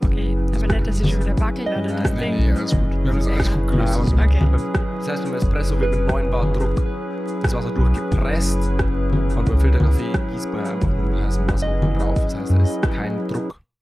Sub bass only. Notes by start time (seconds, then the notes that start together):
0.03 F#1
2.39 B1
2.72 F#1
4.07 C#2
4.41 C#2
5.42 F#1
7.78 B1
8.12 F#1
9.47 C#2
9.80 C#2
10.82 F#1
12.50 F#2